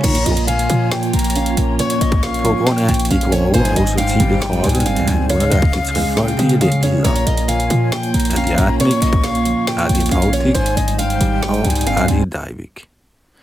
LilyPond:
<<
  \new Staff \with { instrumentName = "Flute" } { \time 4/4 \key bes \dorian \tempo 4 = 137 bes''4 aes''4. bes''4 bes''8 | des'''2. r4 | aes''4 g''4. aes''4 aes''8 | f''2. r4 |
bes''4 aes''4. bes''4 bes''8 | des'''2. r4 | aes''4 g''4. aes''4 aes''8 | }
  \new Staff \with { instrumentName = "Steel-string acoustic guitar" } { \time 4/4 \key bes \dorian des''8 ees''8 f''4 g''4 f''8 r8 | des''8 ees''8 f''4 g''4 f''8 des''8 | c''8 ees''8 f''4 g''4 f''8 r8 | des''8 ees''8 f''4 g''4 f''8 des''8 |
des''8 ees''8 f''4 g''4 f''8 r8 | des''8 ees''8 f''4 g''4 f''8 des''8 | c''8 ees''8 f''4 g''4 f''8 r8 | }
  \new Staff \with { instrumentName = "Analog synth pad" } { \time 4/4 \key bes \dorian <bes f' des''>1~ | <bes f' des''>1 | <g ees' c''>1 | <des' aes' f''>1 |
<bes f' des''>1~ | <bes f' des''>1 | <g ees' c''>1 | }
  \new Staff \with { instrumentName = "Felt piano" } { \clef bass \time 4/4 \key bes \dorian bes,8 bes,8 bes,8 f4 bes,8 des'8 bes,8 | bes,8 bes,8 bes,8 f8 bes,8 bes,8 des'8 bes,8 | aes,8 aes,8 aes,8 g8 aes,8 aes,8 c'8 aes,8 | des8 des8 des8 aes8 des8 des8 des''8 des8 |
bes,8 bes,8 bes,8 f8 bes,8 bes,8 des'8 bes,8 | bes,8 bes,8 bes,8 f8 bes,8 bes,8 des'8 bes,8 | aes,8 aes,8 aes,8 g8 aes,8 aes,8 c'8 aes,8 | }
  \new Staff \with { instrumentName = "808-style bass" } { \clef bass \time 4/4 \key bes \dorian bes,,8 bes,,4 bes,4 bes,,4 bes,,8 | r8 bes,,4~ bes,,16 r8. bes,,8 bes,,4 | aes,,8 aes,,4 aes,,4 c,8 g,,16 c,16 des,8~ | des,8 des,2 des8 des4 |
bes,,8 bes,,4 bes,4 bes,,4 bes,,8 | r8 bes,,4~ bes,,16 r8. bes,,8 bes,,4 | aes,,8 aes,,4 aes,,4 c,8 g,,16 c,16 des,8 | }
  \new DrumStaff \with { instrumentName = "Drums" } \drummode { \time 4/4 <cymc hh>16 hh16 hh16 hh16 hh16 hh16 hh8 <hh sn>16 hh16 hh32 hh32 hh32 hh32 hh16 hh16 hh8 | hh16 hh16 hh16 <hh bd>16 <hh sn>16 hh16 hh8 <hh sn>16 hh16 hh32 hh32 hh32 hh32 hh16 hh16 hh8 | hh16 hh16 hh16 hh16 hh16 hh16 hh8 <hh sn>16 hh16 hh32 hh32 hh32 hh32 hh16 hh16 hh8 | hh16 hh16 hh16 <hh bd>16 <hh sn>16 hh16 hho8 sn16 hh16 hh16 hh16 hh16 hh16 hh8 |
hh16 hh16 hh16 hh16 hh16 hh16 hh8 <hh sn>16 hh16 hh32 hh32 hh32 hh32 hh16 hh16 hh8 | hh16 hh16 hh16 <hh bd>16 <hh sn>16 hh16 hh8 <hh sn>16 hh16 hh32 hh32 hh32 hh32 hh16 hh16 hh8 | hh16 hh16 hh16 hh16 hh16 hh16 hh8 <hh sn>16 hh16 hh32 hh32 hh32 hh32 hh16 hh16 hh8 | }
>>